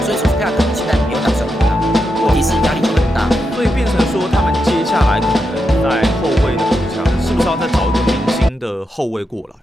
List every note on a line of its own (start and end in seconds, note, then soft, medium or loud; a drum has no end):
0.00 0.11 D3 medium
0.00 0.10 A3 loud
0.09 0.23 D3 medium
0.09 0.23 A3 medium
0.09 0.24 A3 medium
0.09 0.24 D4 medium
0.09 0.24 F#4 medium
0.09 0.23 C5 medium
0.09 0.19 D5 medium
0.09 0.24 E5 medium
0.09 0.20 F#5 medium
0.09 0.20 A5 medium
0.09 muted upright bass stroke medium
0.09 snare soft
0.23 0.39 D2 loud
0.23 0.44 D3 medium
0.23 0.43 D3 medium
0.23 0.45 A3 medium
0.23 0.43 A3 medium
0.23 0.44 D4 medium
0.23 0.43 F#4 loud
0.23 1.24 D5 loud
0.23 0.37 D5 loud
0.23 0.37 F#5 medium
0.23 0.38 A5 loud
0.23 kick loud
0.23 snare soft
0.44 0.58 D3 medium
0.44 0.58 A3 medium
0.44 0.57 A3 medium
0.44 0.57 D4 medium
0.44 0.58 F#4 medium
0.44 0.53 D5 medium
0.44 0.53 F#5 medium
0.44 0.54 B5 medium
0.44 muted upright bass stroke medium
0.44 snare soft
0.57 0.75 D2 medium
0.57 0.78 D3 medium
0.57 0.77 D3 loud
0.57 0.79 A3 medium
0.57 0.77 B3 loud
0.57 0.78 D4 medium
0.57 0.77 F#4 medium
0.57 0.71 D5 loud
0.57 0.71 F#5 medium
0.57 0.71 A5 loud
0.57 snare loud
0.57 hi-hat pedal medium
0.78 0.91 D3 medium
0.78 0.92 A3 medium
0.78 0.91 A3 medium
0.78 0.92 D4 medium
0.78 0.93 F#4 medium
0.78 0.88 D5 medium
0.78 0.88 F#5 medium
0.78 0.88 A5 loud
0.78 snare soft
0.86 snare soft
0.91 1.10 C#2 medium
0.91 1.12 D3 medium
0.91 1.11 D3 medium
0.91 1.12 A3 medium
0.91 1.11 A3 medium
0.91 1.11 D4 medium
0.91 1.10 F#4 medium
0.91 1.05 D5 medium
0.91 1.05 F#5 medium
0.91 1.05 A5 loud
0.91 kick loud
0.91 snare soft
1.11 1.25 D3 medium
1.11 1.26 A3 medium
1.11 1.25 A3 medium
1.11 1.26 D4 medium
1.11 1.26 F#4 medium
1.11 1.21 D5 medium
1.11 1.21 F#5 medium
1.11 1.22 B5 loud
1.11 muted upright bass stroke medium
1.11 snare soft
1.21 snare soft
1.25 1.44 B1 medium
1.25 1.46 D3 loud
1.25 1.45 D3 medium
1.25 1.47 A3 loud
1.25 1.45 B3 loud
1.25 1.46 D4 loud
1.25 1.45 F#4 loud
1.25 1.38 D5 loud
1.25 1.39 F#5 loud
1.25 1.39 A5 loud
1.25 snare loud
1.25 hi-hat pedal loud
1.46 1.59 D3 medium
1.46 1.60 A3 medium
1.46 1.59 A3 medium
1.46 1.61 D4 medium
1.46 1.61 F#4 medium
1.46 1.55 D5 medium
1.46 1.55 F#5 medium
1.46 1.55 A5 loud
1.46 snare soft
1.60 1.99 A1 medium
1.60 1.81 A2 medium
1.60 1.79 A2 medium
1.60 1.81 E3 medium
1.60 1.79 E3 medium
1.60 1.81 A3 medium
1.60 1.80 C#4 medium
1.60 1.78 E4 medium
1.60 1.73 C#5 loud
1.60 1.73 E5 medium
1.60 2.13 A5 loud
1.60 1.73 A5 loud
1.60 kick loud
1.60 snare soft
1.80 1.94 A2 medium
1.80 1.94 E3 medium
1.80 1.92 A3 medium
1.80 1.93 C#4 medium
1.80 1.93 E4 medium
1.80 1.90 C#5 medium
1.80 1.90 E5 medium
1.80 1.90 A5 medium
1.80 snare soft
1.93 2.14 A2 medium
1.93 2.13 A2 medium
1.93 2.14 E3 medium
1.93 2.13 F#3 loud
1.93 2.14 A3 medium
1.93 2.13 C#4 medium
1.93 2.12 E4 loud
1.93 2.07 C#5 medium
1.93 2.07 E5 medium
1.93 2.07 A5 loud
1.93 snare loud
1.93 hi-hat pedal medium
2.13 2.27 A2 medium
2.13 2.27 E3 medium
2.13 2.27 A3 soft
2.13 2.28 C#4 medium
2.13 2.28 E4 medium
2.13 2.23 C#5 medium
2.13 2.23 E5 medium
2.13 2.29 A5 loud
2.13 2.24 B5 medium
2.13 muted upright bass stroke medium
2.13 snare soft
2.27 2.67 E1 medium
2.27 2.47 A2 medium
2.27 2.48 E3 medium
2.27 2.47 E3 medium
2.27 2.48 A3 medium
2.27 2.47 C#4 medium
2.27 2.46 E4 medium
2.27 2.41 C#5 medium
2.27 2.41 E5 medium
2.27 2.49 G5 loud
2.27 2.41 A5 medium
2.27 kick loud
2.27 snare soft
2.47 2.62 A2 medium
2.47 2.62 E3 loud
2.47 2.62 A3 soft
2.47 2.62 C#4 soft
2.47 2.62 E4 medium
2.47 2.57 C#5 medium
2.47 2.58 E5 medium
2.47 2.63 A5 loud
2.47 2.58 A5 medium
2.47 snare soft
2.62 2.83 A2 medium
2.62 2.81 A2 medium
2.62 2.83 E3 medium
2.62 2.81 F#3 loud
2.62 2.83 A3 loud
2.62 2.82 C#4 loud
2.62 2.81 E4 medium
2.62 2.75 C#5 loud
2.62 2.75 E5 medium
2.62 2.75 A5 loud
2.62 snare medium
2.62 hi-hat pedal medium
2.82 2.96 A2 medium
2.82 2.96 E3 medium
2.82 2.97 A3 medium
2.82 2.97 C#4 medium
2.82 2.96 E4 medium
2.82 2.92 C#5 medium
2.82 2.92 E5 medium
2.82 2.92 A5 loud
2.82 muted upright bass stroke medium
2.82 snare medium
2.96 3.35 E1 medium
2.96 3.17 E2 loud
2.96 3.15 E2 medium
2.96 3.17 B2 loud
2.96 3.15 B2 medium
2.96 3.17 E3 loud
2.96 3.17 G#3 loud
2.96 3.17 B3 loud
2.96 3.16 E4 loud
2.96 3.09 B4 loud
2.96 3.09 E5 loud
2.96 3.09 G#5 loud
2.96 kick loud
2.96 snare soft
3.17 3.30 E2 medium
3.17 3.30 B2 medium
3.17 3.30 E3 medium
3.17 3.31 G#3 medium
3.17 3.31 B3 medium
3.17 3.31 E4 medium
3.17 3.26 B4 medium
3.17 3.26 E5 medium
3.17 3.26 G#5 loud
3.17 snare soft
3.31 3.51 E2 medium
3.31 3.49 E2 medium
3.31 3.51 B2 medium
3.31 3.49 C#3 loud
3.31 3.51 E3 medium
3.31 3.50 G#3 medium
3.31 3.50 B3 loud
3.31 3.48 E4 loud
3.31 3.43 B4 loud
3.31 3.43 E5 loud
3.31 3.43 G#5 loud
3.31 snare loud
3.31 hi-hat pedal medium
3.50 3.64 E2 medium
3.50 3.64 B2 medium
3.50 3.63 E3 medium
3.50 3.63 G#3 medium
3.50 3.65 B3 medium
3.50 3.64 E4 medium
3.50 3.60 B4 medium
3.50 3.60 E5 medium
3.50 3.60 G#5 loud
3.50 muted upright bass stroke medium
3.50 snare soft
3.64 4.03 B1 medium
3.64 3.84 E2 medium
3.64 3.84 B2 medium
3.64 3.85 E3 medium
3.64 3.85 G#3 medium
3.64 3.84 B3 medium
3.64 3.83 E4 medium
3.64 3.77 B4 medium
3.64 3.77 E5 medium
3.64 3.78 G#5 loud
3.64 kick loud
3.64 snare soft
3.84 3.98 E2 medium
3.84 3.98 B2 loud
3.84 3.97 E3 soft
3.84 3.98 G#3 medium
3.84 3.98 B3 medium
3.84 3.98 E4 medium
3.84 3.94 B4 medium
3.84 3.94 E5 medium
3.84 3.94 B5 loud
3.84 snare soft
3.98 4.19 E2 loud
3.98 4.18 E2 medium
3.98 4.19 B2 loud
3.98 4.18 C#3 loud
3.98 4.19 E3 medium
3.98 4.19 G#3 loud
3.98 4.18 B3 loud
3.98 4.17 E4 loud
3.98 4.12 B4 loud
3.98 4.12 E5 loud
3.98 4.12 G#5 loud
3.98 snare loud
3.98 hi-hat pedal medium
4.18 4.32 E2 medium
4.18 4.32 B2 medium
4.18 4.31 E3 medium
4.18 4.32 G#3 medium
4.18 4.33 B3 medium
4.18 4.33 E4 medium
4.18 4.28 B4 medium
4.18 4.28 E5 medium
4.18 4.28 G#5 loud
4.18 muted upright bass stroke medium
4.18 snare soft
4.31 4.71 D2 loud
4.31 4.52 D3 medium
4.31 4.53 A3 medium
4.31 4.52 A3 loud
4.31 4.52 D4 medium
4.31 4.50 F#4 medium
4.31 4.45 D5 loud
4.31 4.46 F#5 medium
4.31 4.85 A5 loud
4.31 4.46 A5 loud
4.31 kick loud
4.31 snare soft
4.52 4.66 D3 medium
4.52 4.66 A3 medium
4.52 4.65 A3 medium
4.52 4.66 D4 medium
4.52 4.66 F#4 medium
4.52 4.62 D5 medium
4.52 4.62 F#5 medium
4.52 4.62 A5 medium
4.52 snare soft
4.66 4.87 D3 medium
4.66 4.85 D3 medium
4.66 4.87 A3 medium
4.66 4.86 B3 loud
4.66 4.86 D4 medium
4.66 4.84 F#4 loud
4.66 4.79 D5 loud
4.66 4.79 F#5 medium
4.66 4.79 A5 loud
4.66 snare loud
4.66 hi-hat pedal medium
4.85 5.00 D3 medium
4.85 5.00 A3 medium
4.85 5.00 A3 soft
4.85 5.01 D4 soft
4.85 5.00 F#4 medium
4.85 4.96 D5 medium
4.85 4.96 F#5 medium
4.85 4.99 A5 loud
4.85 4.96 A5 medium
4.85 muted upright bass stroke medium
4.85 snare soft
4.94 snare soft
5.00 5.39 A1 medium
5.00 5.21 D3 medium
5.00 5.20 D3 medium
5.00 5.21 A3 medium
5.00 5.20 A3 loud
5.00 5.21 D4 medium
5.00 5.19 F#4 medium
5.00 5.14 D5 medium
5.00 5.14 F#5 medium
5.00 5.19 A5 loud
5.00 5.14 B5 medium
5.00 kick loud
5.00 snare soft
5.20 5.34 D3 medium
5.20 5.34 A3 loud
5.20 5.35 A3 soft
5.20 5.35 D4 soft
5.20 5.35 F#4 medium
5.20 5.29 D5 medium
5.20 5.30 F#5 medium
5.20 5.34 A5 loud
5.20 5.30 B5 medium
5.20 snare soft
5.28 snare soft
5.34 5.55 D3 medium
5.34 5.54 D3 medium
5.34 5.56 A3 loud
5.34 5.54 B3 loud
5.34 5.56 D4 medium
5.34 5.54 F#4 loud
5.34 5.47 D5 loud
5.34 5.47 F#5 medium
5.34 5.47 A5 loud
5.34 snare loud
5.34 hi-hat pedal loud
5.54 5.68 D3 medium
5.54 5.68 A3 medium
5.54 5.70 A3 soft
5.54 5.70 D4 soft
5.54 5.69 F#4 medium
5.54 5.88 C#5 loud
5.54 5.63 D5 medium
5.54 5.64 F#5 medium
5.54 5.64 B5 medium
5.54 muted upright bass stroke medium
5.54 snare soft
5.68 5.83 A1 medium
5.68 5.87 A2 medium
5.68 5.90 A2 medium
5.68 5.88 E3 loud
5.68 5.90 E3 medium
5.68 5.90 A3 loud
5.68 5.89 C#4 loud
5.68 5.88 E4 medium
5.68 5.81 C#5 loud
5.68 5.81 E5 medium
5.68 5.81 A5 loud
5.68 kick loud
5.68 snare soft
5.88 6.02 A2 medium
5.88 6.02 E3 medium
5.88 6.03 A3 medium
5.88 6.04 C#4 medium
5.88 6.03 E4 medium
5.88 5.97 C#5 medium
5.88 5.97 E5 medium
5.88 6.04 F#5 loud
5.88 5.98 A5 medium
5.88 muted upright bass stroke medium
5.88 snare soft
6.02 6.20 A1 medium
6.02 6.23 A2 medium
6.02 6.22 A2 medium
6.02 6.24 E3 medium
6.02 6.22 F#3 loud
6.02 6.24 A3 medium
6.02 6.23 C#4 medium
6.02 6.22 E4 medium
6.02 6.15 C#5 loud
6.02 6.15 E5 medium
6.02 6.22 E5 loud
6.02 6.15 A5 loud
6.02 snare loud
6.02 hi-hat pedal medium
6.22 6.36 A2 medium
6.22 6.36 E3 medium
6.22 6.36 A3 medium
6.22 6.37 C#4 medium
6.22 6.37 E4 medium
6.22 6.36 C#5 loud
6.22 6.31 C#5 medium
6.22 6.32 E5 medium
6.22 6.32 A5 medium
6.22 muted upright bass stroke medium
6.22 snare soft
6.30 snare soft
6.37 6.54 G1 medium
6.37 6.55 A2 medium
6.37 6.57 E3 medium
6.37 6.56 E3 medium
6.37 6.57 A3 medium
6.37 6.56 C#4 medium
6.37 6.55 E4 medium
6.37 6.49 C#5 medium
6.37 6.57 E5 loud
6.37 6.49 E5 medium
6.37 6.49 A5 medium
6.37 kick loud
6.37 snare soft
6.56 6.70 A2 medium
6.56 6.70 E3 loud
6.56 6.71 A3 soft
6.56 6.70 C#4 medium
6.56 6.71 E4 medium
6.56 6.66 C#5 medium
6.56 6.66 E5 medium
6.56 6.66 F#5 medium
6.56 6.71 A5 loud
6.56 muted upright bass stroke medium
6.56 snare soft
6.65 snare soft
6.71 6.88 F#1 medium
6.71 6.91 A2 medium
6.71 6.89 A2 medium
6.71 6.91 E3 medium
6.71 6.90 F#3 loud
6.71 6.92 A3 loud
6.71 6.91 C#4 loud
6.71 6.90 E4 loud
6.71 6.83 C#5 loud
6.71 6.83 E5 medium
6.71 6.90 F#5 loud
6.71 6.84 A5 loud
6.71 snare loud
6.71 hi-hat pedal loud
6.90 7.04 A2 medium
6.90 7.04 E3 medium
6.90 7.05 A3 medium
6.90 7.06 C#4 medium
6.90 7.05 E4 medium
6.90 7.00 C#5 medium
6.90 7.05 E5 loud
6.90 7.00 E5 medium
6.90 7.00 A5 medium
6.90 snare soft
7.05 7.43 E1 loud
7.05 7.25 E2 medium
7.05 7.23 E2 medium
7.05 7.25 B2 medium
7.05 7.24 B2 medium
7.05 7.25 E3 loud
7.05 7.25 G#3 loud
7.05 7.24 B3 loud
7.05 7.23 E4 loud
7.05 7.17 B4 loud
7.05 7.17 E5 loud
7.05 7.25 F#5 loud
7.05 7.18 G#5 loud
7.05 kick loud
7.05 snare soft
7.24 7.38 E2 medium
7.24 7.38 B2 medium
7.24 7.38 E3 medium
7.24 7.38 G#3 medium
7.24 7.39 B3 medium
7.24 7.39 E4 medium
7.24 7.34 B4 medium
7.24 7.34 E5 medium
7.24 7.34 B5 medium
7.24 snare soft
7.39 7.59 E2 medium
7.39 7.57 E2 medium
7.39 7.59 B2 medium
7.39 7.58 C#3 loud
7.39 7.59 E3 medium
7.39 7.60 G#3 medium
7.39 7.59 B3 medium
7.39 7.58 E4 medium
7.39 7.51 B4 loud
7.39 7.51 E5 loud
7.39 7.52 F#5 loud
7.39 7.58 B5 loud
7.39 snare loud
7.39 hi-hat pedal medium
7.59 7.72 E2 medium
7.59 7.72 B2 medium
7.59 7.72 E3 soft
7.59 7.73 G#3 medium
7.59 7.73 B3 medium
7.59 7.73 E4 medium
7.59 7.68 B4 medium
7.59 7.68 E5 medium
7.59 7.73 F#5 loud
7.59 7.68 G#5 medium
7.59 muted upright bass stroke medium
7.59 snare soft
7.67 snare soft
7.73 8.11 B1 medium
7.73 7.91 E2 medium
7.73 7.92 B2 medium
7.73 7.93 E3 medium
7.73 7.93 G#3 medium
7.73 7.92 B3 medium
7.73 7.91 E4 medium
7.73 7.86 B4 medium
7.73 7.86 E5 medium
7.73 7.86 G#5 medium
7.73 7.92 B5 loud
7.73 kick loud
7.73 snare medium
7.92 8.06 E2 medium
7.92 8.06 B2 loud
7.92 8.06 E3 soft
7.92 8.07 G#3 medium
7.92 8.07 B3 medium
7.92 8.07 E4 medium
7.92 8.02 B4 medium
7.92 8.02 E5 medium
7.92 8.02 G#5 medium
7.92 8.40 B5 loud
7.92 snare medium
8.07 8.27 E2 medium
8.07 8.25 E2 medium
8.07 8.27 B2 medium
8.07 8.26 C#3 loud
8.07 8.27 E3 medium
8.07 8.27 G#3 loud
8.07 8.27 B3 loud
8.07 8.26 E4 loud
8.07 8.19 B4 loud
8.07 8.19 E5 medium
8.07 8.20 B5 loud
8.07 snare loud
8.07 hi-hat pedal medium
8.27 8.40 E2 medium
8.27 8.40 B2 loud
8.27 8.40 E3 medium
8.27 8.42 G#3 medium
8.27 8.42 B3 medium
8.27 8.41 E4 medium
8.27 8.36 B4 medium
8.27 8.42 E5 loud
8.27 8.36 E5 medium
8.27 8.36 G#5 medium
8.27 muted upright bass stroke medium
8.27 snare medium
8.41 8.49 A1 medium
8.41 8.49 A2 medium
8.41 8.49 E3 medium
8.41 8.49 E3 loud
8.41 8.49 A3 medium
8.41 8.49 C#4 medium
8.41 8.49 E4 medium
8.41 8.49 C#5 medium
8.41 8.49 E5 medium
8.41 8.49 E5 loud
8.41 8.49 A5 loud
8.41 kick loud
8.41 snare soft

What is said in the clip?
所以索斯克亚可能现在没有打算用他们，问题是压力就很大。所以变成说，他们接下来可能在后卫的补强，是不是要再找一个明星的后卫过来？